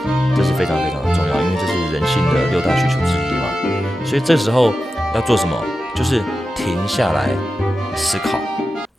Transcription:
0.04 0.47 C2 loud
0.04 0.28 D#4 medium
0.04 0.52 D#4 medium
0.04 0.32 C5 medium
0.31 0.38 F4 medium
0.31 0.39 D5 medium
0.37 0.55 C4 medium
0.37 0.55 D#4 medium
0.37 0.55 G4 medium
0.37 0.54 G4 medium
0.37 0.56 C5 medium
0.37 0.56 D#5 medium
0.56 0.70 A4 medium
0.56 0.72 F5 medium
0.69 0.87 C4 medium
0.69 0.88 D#4 medium
0.69 0.88 G4 medium
0.69 0.88 C5 medium
0.69 0.87 G5 loud
0.73 0.88 C5 medium
1.03 1.14 F2 loud
1.03 1.50 A4 medium
1.03 1.28 A4 medium
1.03 1.30 F5 medium
1.30 1.52 C4 medium
1.30 1.37 A#4 medium
1.30 1.37 G5 medium
1.34 1.52 F4 medium
1.34 1.53 A4 medium
1.34 1.53 C5 medium
1.34 1.55 A5 loud
1.39 1.53 C5 medium
1.55 1.69 D5 medium
1.55 1.70 A#5 loud
1.68 1.85 C4 medium
1.68 1.86 F4 medium
1.68 1.86 A4 medium
1.68 1.86 C5 medium
1.68 1.86 F5 medium
1.68 1.85 C6 loud
2.01 2.44 C2 loud
2.01 2.25 F4 loud
2.01 2.47 A4 medium
2.01 2.27 C5 loud
2.26 2.35 F4 medium
2.26 2.34 D5 medium
2.33 2.51 C4 medium
2.33 2.51 F4 medium
2.33 2.51 A4 medium
2.33 2.51 C5 medium
2.33 2.52 E5 loud
2.37 2.52 A4 medium
2.51 2.67 F5 medium
2.55 2.68 A4 medium
2.66 2.88 C2 loud
2.66 2.84 D4 medium
2.66 2.84 E4 medium
2.66 2.84 G4 medium
2.66 2.84 C5 medium
2.66 2.85 E5 medium
2.66 2.85 G5 loud
2.86 2.99 G4 medium
2.86 3.01 E5 medium
2.99 3.10 F2 loud
2.99 3.79 A4 medium
2.99 3.80 A4 medium
2.99 3.79 F5 medium
3.31 3.49 C4 medium
3.31 3.49 F4 medium
3.31 3.50 A4 medium
3.31 3.50 C5 medium
3.63 3.87 G2 loud
3.63 3.82 D4 medium
3.63 3.82 F4 medium
3.63 3.82 G4 medium
3.63 3.82 B4 medium
3.82 3.96 D4 medium
3.82 3.99 B4 medium
3.96 4.09 C2 medium
3.96 4.13 D#4 medium
3.96 4.46 D#4 medium
3.96 4.16 C5 medium
4.14 4.30 F4 medium
4.14 4.31 D5 medium
4.29 4.48 C4 medium
4.29 4.48 D#4 medium
4.29 4.47 D#4 medium
4.29 4.48 G4 soft
4.29 4.48 A#4 medium
4.29 4.46 C5 medium
4.48 4.62 G4 medium
4.48 4.64 D#5 medium
4.62 4.81 C4 medium
4.62 4.81 D#4 medium
4.62 4.79 G4 medium
4.62 4.81 G4 medium
4.62 4.81 A#4 medium
4.62 4.82 D5 medium
4.80 4.96 G4 medium
4.80 4.97 D#5 medium
4.95 5.39 D#2 loud
4.95 5.43 G4 medium
4.95 5.13 G4 medium
4.95 5.14 D5 medium
5.13 5.28 D#4 medium
5.13 5.29 C5 medium
5.28 5.47 D4 medium
5.28 5.47 D#4 medium
5.28 5.47 G4 soft
5.28 5.37 G4 medium
5.28 5.48 A#4 medium
5.28 5.36 D5 medium
5.37 5.60 F4 medium
5.37 5.63 D5 medium
5.61 5.78 D4 medium
5.61 5.80 D4 medium
5.61 5.80 D#4 medium
5.61 5.80 G4 medium
5.61 5.80 A#4 medium
5.79 5.94 A#3 medium
5.79 5.95 G4 medium
5.95 6.06 F2 loud
5.95 6.11 C4 medium
5.95 6.42 D#4 medium
5.95 6.13 G#4 medium
6.14 6.27 D4 medium
6.14 6.29 A#4 medium
6.26 6.45 C4 medium
6.26 6.44 C4 medium
6.26 6.45 D#4 soft
6.26 6.46 F4 medium
6.26 6.45 G#4 medium
6.44 6.60 D#4 medium
6.44 6.59 C5 medium
6.59 6.77 C4 medium
6.59 6.77 D#4 medium
6.59 6.76 D#4 medium
6.59 6.77 F4 medium
6.59 6.78 G#4 medium
6.59 6.79 C5 medium
6.76 6.91 F4 medium
6.76 6.93 D5 medium
6.91 7.36 G2 loud
6.91 7.39 F4 medium
6.91 7.09 F4 medium
6.91 7.11 C5 medium
7.09 7.25 D4 medium
7.09 7.26 A#4 medium
7.25 7.44 C4 medium
7.25 7.44 D4 medium
7.25 7.35 F4 medium
7.25 7.44 F4 medium
7.25 7.44 G4 medium
7.25 7.33 C5 medium
7.35 7.58 D#4 medium
7.35 7.60 C5 medium
7.58 7.80 G2 medium
7.58 7.77 B3 medium
7.58 7.90 B3 medium
7.58 7.68 B3 medium
7.58 7.77 D4 medium
7.58 7.77 F4 medium
7.58 7.68 G4 medium
7.58 7.77 G4 medium
7.77 7.91 F4 medium
7.77 7.93 D5 medium
7.92 8.04 D#2 loud
7.92 8.09 G4 medium
7.92 8.39 G4 medium
7.92 8.10 D#5 medium
8.09 8.25 G#4 medium
8.09 8.25 F5 medium
8.25 8.43 A#3 medium
8.25 8.43 D4 medium
8.25 8.43 D#4 medium
8.25 8.43 G4 medium
8.25 8.44 D#5 medium
8.29 8.43 G4 medium
8.43 8.58 A#4 medium
8.43 8.58 G5 medium
8.58 8.76 A#3 medium
8.58 8.76 D4 medium
8.58 8.77 D#4 medium
8.58 8.76 G4 medium
8.75 8.85 G#4 medium
8.75 8.85 F5 medium

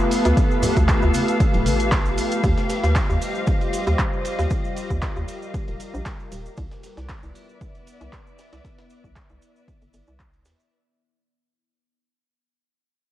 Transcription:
0.00 2.40 A3 medium
0.00 2.44 B3 medium
0.00 2.40 F4 medium
0.00 7.44 G4 medium
0.00 3.45 A4 medium
0.00 2.40 B4 medium
0.00 6.58 F5 medium
0.11 open hi-hat loud
0.11 ride medium
0.11 cabasa loud
0.25 0.32 D2 medium
0.25 snare soft
0.25 closed hi-hat medium
0.25 cabasa soft
0.37 kick loud
0.37 closed hi-hat soft
0.37 ride medium
0.37 cabasa soft
0.51 cabasa soft
0.63 open hi-hat loud
0.63 ride medium
0.63 low conga medium
0.63 cabasa medium
0.77 0.92 D2 medium
0.77 kick medium
0.77 closed hi-hat medium
0.77 cabasa soft
0.89 kick loud
0.89 snare loud
0.89 clap loud
0.89 closed hi-hat soft
0.89 ride medium
0.89 cabasa medium
1.02 1.10 D2 medium
1.02 cabasa soft
1.14 open hi-hat medium
1.14 ride medium
1.14 high conga medium
1.14 cabasa medium
1.28 closed hi-hat medium
1.28 cabasa soft
1.40 kick loud
1.40 closed hi-hat soft
1.40 ride medium
1.40 cabasa soft
1.54 1.68 D1 medium
1.54 ride soft
1.54 cabasa soft
1.66 2.23 A1 medium
1.66 open hi-hat loud
1.66 ride medium
1.66 high conga medium
1.66 cabasa medium
1.80 closed hi-hat medium
1.80 cabasa soft
1.92 kick loud
1.92 snare loud
1.92 clap loud
1.92 closed hi-hat soft
1.92 ride medium
1.92 cabasa soft
2.06 cabasa soft
2.18 open hi-hat medium
2.18 ride medium
2.18 cabasa medium
2.32 closed hi-hat medium
2.32 cabasa soft
2.44 2.52 D#2 loud
2.44 6.54 G3 medium
2.44 6.54 F4 medium
2.44 4.49 C5 medium
2.44 kick loud
2.44 ride medium
2.44 cabasa soft
2.58 snare soft
2.58 cabasa soft
2.70 snare soft
2.70 ride medium
2.70 cabasa medium
2.84 2.99 D#2 medium
2.84 snare soft
2.84 cabasa soft
2.94 6.58 D#5 medium
2.94 kick loud
2.94 snare loud
2.94 clap loud
2.94 ride medium
2.94 cabasa medium
3.09 3.17 D#2 medium
3.09 cabasa soft
3.21 open hi-hat medium
3.21 cabasa medium
3.35 cabasa soft
3.47 kick loud
3.47 ride medium
3.47 cabasa soft
3.61 ride soft
3.61 cabasa soft
3.73 ride medium
3.73 cabasa medium
3.87 3.94 D#2 medium
3.87 ride soft
3.87 cabasa soft
3.99 kick loud
3.99 snare loud
3.99 clap loud
3.99 ride medium
3.99 cabasa soft
4.13 cabasa soft
4.25 ride medium
4.25 cabasa medium
4.39 4.46 D#2 medium
4.39 snare soft
4.39 cabasa soft
4.50 6.56 A#4 medium
4.50 kick loud
4.50 ride medium
4.50 cabasa soft
4.65 cabasa soft
4.77 ride medium
4.77 cabasa medium
4.90 5.06 D#2 medium
4.90 kick medium
4.90 cabasa soft
5.02 kick loud
5.02 snare loud
5.02 clap loud
5.02 ride medium
5.02 cabasa soft
5.16 5.24 D#2 medium
5.16 cabasa soft
5.28 ride medium
5.28 cabasa medium
5.42 cabasa soft
5.54 kick loud
5.54 ride medium
5.54 cabasa medium
5.68 5.75 D#1 medium
5.68 ride soft
5.68 cabasa soft
5.80 ride medium
5.80 cabasa medium
5.94 6.01 A#1 loud
5.94 cabasa soft
6.06 kick loud
6.06 snare loud
6.06 clap loud
6.06 ride medium
6.06 cabasa soft
6.20 cabasa soft
6.32 6.48 D#1 medium
6.32 ride medium
6.32 cabasa medium
6.46 cabasa soft
6.57 6.66 C2 medium
6.57 10.67 B3 medium
6.57 10.67 E4 medium
6.57 10.67 D5 medium
6.57 kick loud
6.57 ride medium
6.57 cabasa soft
6.72 10.71 B4 medium
6.72 snare soft
6.72 cabasa soft
6.83 snare soft
6.83 ride medium
6.83 cabasa medium
6.97 7.12 C2 medium
6.97 10.71 D5 medium
6.97 snare soft
6.97 cabasa soft
7.09 kick loud
7.09 snare loud
7.09 clap loud
7.09 ride medium
7.09 cabasa soft
7.23 7.31 C2 medium
7.23 10.71 E5 medium
7.23 cabasa soft
7.35 open hi-hat medium
7.35 cabasa medium
7.49 cabasa soft
7.61 kick loud
7.61 ride medium
7.61 cabasa soft
7.75 ride soft
7.75 cabasa soft
7.87 ride medium
7.87 cabasa medium
8.01 8.08 C2 medium
8.01 ride soft
8.01 cabasa soft
8.13 kick loud
8.13 snare loud
8.13 clap loud
8.13 ride medium
8.13 cabasa soft
8.27 cabasa soft
8.38 snare medium
8.38 ride medium
8.38 cabasa medium
8.52 8.60 C2 medium
8.52 snare loud
8.52 ride medium
8.52 cabasa soft
8.65 kick loud
8.65 snare loud
8.65 ride medium
8.65 cabasa soft
8.78 snare loud
8.78 ride medium
8.78 cabasa soft
8.90 ride medium
8.90 cabasa medium
9.04 9.19 C2 medium
9.04 kick medium
9.04 cabasa soft
9.16 kick loud
9.16 snare loud
9.16 clap loud
9.16 ride medium
9.16 cabasa soft
9.29 9.37 C2 medium
9.29 cabasa soft
9.42 ride medium
9.42 cabasa medium
9.56 cabasa soft
9.68 kick loud
9.68 ride medium
9.68 cabasa soft
9.82 9.89 G1 medium
9.82 ride soft
9.82 cabasa soft
9.93 10.02 G1 medium
9.93 ride medium
9.93 cabasa medium
10.07 10.47 C2 medium
10.07 cabasa soft
10.20 kick loud
10.20 clap loud
10.20 ride medium
10.20 cabasa soft
10.33 ride soft
10.33 cabasa soft
10.45 10.54 E2 medium
10.45 snare medium
10.45 ride medium
10.45 cabasa medium
10.60 cabasa soft

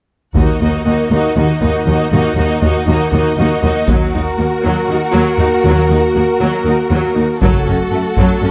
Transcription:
0.35 0.44 D#2 soft
0.35 0.45 D#2 soft
0.35 0.60 A#3 soft
0.35 0.60 D#4 soft
0.35 0.60 F#4 soft
0.35 0.60 D#5 soft
0.35 taiko soft
0.61 0.69 D#2 soft
0.61 0.70 D#2 soft
0.61 0.85 A#3 soft
0.61 0.85 D#4 soft
0.61 0.86 F#4 soft
0.61 0.86 D#5 soft
0.86 0.94 D#2 soft
0.86 1.11 A#3 soft
0.86 1.11 D#4 soft
0.86 1.11 F#4 soft
0.86 1.11 D#5 soft
1.11 1.19 D#2 soft
1.11 1.20 D#2 soft
1.11 1.36 A#3 soft
1.11 1.36 D#4 soft
1.11 1.37 F#4 soft
1.11 1.37 D#5 soft
1.36 1.44 D#2 soft
1.36 1.45 D#2 soft
1.36 1.61 A#3 soft
1.36 1.61 D#4 soft
1.36 1.61 F#4 soft
1.36 1.61 D#5 soft
1.61 1.69 D#2 soft
1.61 1.70 D#2 soft
1.61 1.86 A#3 soft
1.61 1.86 D#4 soft
1.61 1.86 F#4 soft
1.61 1.86 D#5 soft
1.87 1.95 D#2 soft
1.87 2.10 A#3 soft
1.87 2.10 D#4 soft
1.87 2.11 F#4 soft
1.87 2.11 D#5 soft
2.11 2.20 D#2 soft
2.11 2.21 D#2 soft
2.11 2.36 A#3 soft
2.11 2.35 D#4 soft
2.11 2.37 F#4 soft
2.11 2.37 D#5 soft
2.37 2.45 D#2 soft
2.37 2.46 D#2 soft
2.37 2.61 A#3 soft
2.37 2.61 D#4 soft
2.37 2.60 F#4 soft
2.37 2.60 D#5 soft
2.61 2.70 D#2 soft
2.61 2.71 D#2 soft
2.61 2.86 A#3 soft
2.61 2.86 D#4 soft
2.61 2.87 F#4 soft
2.61 2.87 D#5 soft
2.87 2.96 D#2 soft
2.87 3.11 A#3 soft
2.87 3.11 D#4 soft
2.87 3.11 F#4 soft
2.87 3.11 D#5 soft
3.12 3.20 D#2 soft
3.12 3.21 D#2 soft
3.12 3.36 A#3 soft
3.12 3.37 D#4 soft
3.12 3.37 F#4 soft
3.12 3.37 D#5 soft
3.38 3.46 D#2 soft
3.38 3.47 D#2 soft
3.38 3.62 A#3 soft
3.38 3.62 D#4 soft
3.38 3.62 F#4 soft
3.38 3.62 D#5 soft
3.62 3.70 D#2 soft
3.62 3.71 D#2 soft
3.62 3.88 A#3 soft
3.62 3.88 D#4 soft
3.62 3.88 F#4 soft
3.62 3.88 D#5 soft
3.87 4.12 D#2 soft
3.87 3.97 D#2 soft
3.87 4.12 F#3 soft
3.87 7.37 A#3 soft
3.87 7.37 F#4 soft
3.87 7.38 F#4 soft
3.87 7.38 A#4 soft
3.87 taiko soft
3.87 triangle soft
4.13 4.22 D#2 soft
4.13 4.21 D#4 soft
4.38 4.46 D#2 soft
4.38 4.47 A#3 soft
4.63 4.73 D#2 soft
4.63 4.87 F#3 soft
4.89 4.98 D#2 soft
4.89 4.97 D#4 soft
5.14 5.22 D#2 soft
5.14 5.38 F#3 soft
5.39 5.47 D#2 soft
5.39 5.47 D#4 soft
5.65 5.73 D#2 soft
5.65 5.89 D#2 soft
5.65 5.88 F#3 soft
5.90 5.98 D#2 soft
5.90 5.98 D#4 soft
6.15 6.23 D#2 soft
6.15 6.23 A#3 soft
6.40 6.48 D#2 soft
6.40 6.64 F#3 soft
6.65 6.73 D#2 soft
6.65 6.74 D#4 soft
6.91 6.99 D#2 soft
6.91 7.14 F#3 soft
7.15 7.25 D#2 soft
7.15 7.23 D#4 soft
7.40 7.65 F#1 soft
7.40 7.49 F#2 soft
7.40 7.65 F#3 soft
7.40 8.50 A3 soft
7.40 8.50 F#4 soft
7.40 8.50 A4 soft
7.40 taiko soft
7.66 7.75 F#2 soft
7.66 7.74 C#4 soft
7.91 7.99 F#2 soft
7.91 8.00 A3 soft
8.17 8.25 F#2 soft
8.17 8.41 F#3 soft
8.17 taiko soft
8.42 8.50 F#2 soft
8.42 8.50 C#4 soft

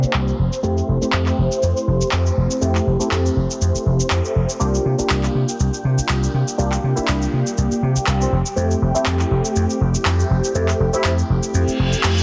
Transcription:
0.00 0.37 A#3 medium
0.00 0.37 D4 medium
0.00 0.37 F4 medium
0.00 0.38 G4 loud
0.00 4.61 C5 medium
0.00 4.61 C6 medium
0.00 muted slap bass stroke soft
0.00 cabasa medium
0.13 0.30 C2 medium
0.13 clap loud
0.13 cabasa medium
0.28 cabasa soft
0.39 0.47 F1 medium
0.53 cabasa medium
0.63 0.80 F2 medium
0.63 0.98 A3 medium
0.63 0.98 C4 medium
0.63 0.99 E4 medium
0.63 0.99 G4 loud
0.63 cabasa soft
0.77 cabasa soft
0.88 0.97 F1 medium
1.01 2.59 A3 medium
1.01 2.59 C4 medium
1.01 2.59 E4 medium
1.01 2.60 G4 loud
1.01 muted slap bass stroke soft
1.01 cabasa medium
1.12 1.29 F2 medium
1.12 clap loud
1.12 cabasa soft
1.26 clap soft
1.26 cabasa soft
1.38 1.47 F1 medium
1.52 cabasa medium
1.63 1.71 F2 medium
1.63 cabasa soft
1.77 cabasa soft
1.88 2.01 F1 medium
2.01 muted slap bass stroke soft
2.01 cabasa medium
2.11 2.29 F2 medium
2.11 clap loud
2.11 cabasa medium
2.26 cabasa soft
2.37 2.46 F1 medium
2.51 cabasa medium
2.61 2.78 F2 medium
2.61 2.97 A3 medium
2.61 2.97 C4 medium
2.61 2.97 E4 medium
2.61 2.97 G4 loud
2.61 cabasa soft
2.75 clap soft
2.75 cabasa soft
2.87 2.95 F1 medium
2.99 4.57 A3 medium
2.99 4.57 C4 medium
2.99 4.57 E4 medium
2.99 4.58 G4 loud
2.99 cabasa medium
3.11 3.28 F2 medium
3.11 clap loud
3.11 cabasa soft
3.26 cabasa soft
3.36 3.45 F1 medium
3.51 cabasa medium
3.61 3.70 F2 medium
3.61 cabasa medium
3.75 muted slap bass stroke soft
3.75 cabasa soft
3.86 3.99 F1 medium
4.00 muted slap bass stroke soft
4.00 cabasa medium
4.10 4.19 F2 medium
4.10 clap loud
4.10 cabasa medium
4.25 cabasa soft
4.36 4.44 F1 medium
4.49 cabasa medium
4.59 4.77 C2 loud
4.59 4.95 A#3 medium
4.59 4.95 D4 medium
4.59 4.95 F4 medium
4.59 12.22 G4 medium
4.59 4.96 G4 loud
4.59 12.22 G5 medium
4.59 cabasa medium
4.74 cabasa soft
4.85 4.94 C3 medium
4.98 6.56 A#3 medium
4.98 6.56 D4 medium
4.98 6.56 F4 medium
4.98 6.56 G4 loud
4.98 muted slap bass stroke soft
4.98 cabasa medium
5.09 5.26 C2 medium
5.09 clap loud
5.09 cabasa soft
5.23 clap soft
5.23 cabasa soft
5.35 5.43 C3 medium
5.49 cabasa medium
5.60 5.68 C2 medium
5.60 cabasa medium
5.74 cabasa soft
5.85 5.98 C3 medium
5.98 muted slap bass stroke soft
5.98 cabasa medium
6.09 6.25 C2 medium
6.09 clap loud
6.09 cabasa medium
6.23 cabasa soft
6.34 6.42 C3 medium
6.48 cabasa medium
6.58 6.75 C2 medium
6.58 6.93 A#3 medium
6.58 6.93 D4 medium
6.58 6.94 F4 medium
6.58 6.94 G4 loud
6.58 cabasa medium
6.72 clap soft
6.72 cabasa soft
6.84 6.92 C3 medium
6.96 8.30 A#3 loud
6.96 8.30 D4 medium
6.96 7.17 E4 medium
6.96 8.31 F4 medium
6.96 8.31 G4 loud
6.96 muted slap bass stroke soft
6.96 cabasa medium
7.07 7.25 C2 medium
7.07 clap loud
7.07 cabasa medium
7.22 cabasa soft
7.33 7.42 C3 medium
7.47 cabasa medium
7.58 7.66 C2 medium
7.58 cabasa medium
7.72 muted slap bass stroke soft
7.72 cabasa soft
7.83 7.96 C3 medium
7.96 muted slap bass stroke soft
7.96 cabasa medium
8.06 8.24 C2 medium
8.06 clap loud
8.06 cabasa medium
8.21 8.38 C4 medium
8.21 cabasa soft
8.32 8.41 F1 medium
8.46 cabasa medium
8.56 8.73 F2 medium
8.56 8.92 A3 loud
8.56 8.92 C4 medium
8.56 8.92 E4 medium
8.56 8.92 G4 loud
8.56 cabasa medium
8.71 cabasa soft
8.82 8.90 F1 medium
8.94 10.52 A3 medium
8.94 10.52 C4 medium
8.94 10.53 E4 medium
8.94 10.53 G4 loud
8.94 cabasa medium
9.06 9.23 F2 medium
9.06 clap loud
9.06 cabasa medium
9.19 clap soft
9.19 cabasa soft
9.31 9.40 F1 medium
9.45 cabasa medium
9.56 9.65 F2 medium
9.56 cabasa medium
9.70 cabasa soft
9.81 9.94 F1 loud
9.95 muted slap bass stroke soft
9.95 cabasa medium
10.05 10.22 F2 medium
10.05 clap loud
10.05 cabasa medium
10.20 cabasa soft
10.30 10.39 F1 medium
10.44 cabasa medium
10.55 10.71 F2 medium
10.55 10.90 A3 loud
10.55 10.90 C4 medium
10.55 10.91 E4 medium
10.55 10.91 G4 loud
10.55 cabasa medium
10.68 clap soft
10.68 cabasa soft
10.80 10.88 F1 medium
10.93 12.22 A3 medium
10.93 12.22 C4 medium
10.93 12.22 E4 medium
10.93 11.14 E4 medium
10.93 12.22 G4 loud
10.93 muted slap bass stroke soft
10.93 cabasa medium
11.04 11.21 F2 medium
11.04 clap loud
11.04 cabasa medium
11.19 cabasa soft
11.30 11.38 F1 medium
11.43 cabasa medium
11.54 11.63 F2 medium
11.54 reverse cymbal medium
11.54 cabasa medium
11.68 muted slap bass stroke soft
11.68 cabasa soft
11.79 11.93 F1 medium
11.93 muted slap bass stroke soft
11.93 cabasa medium
12.03 12.20 F2 medium
12.03 clap loud
12.03 cabasa medium
12.18 cabasa soft

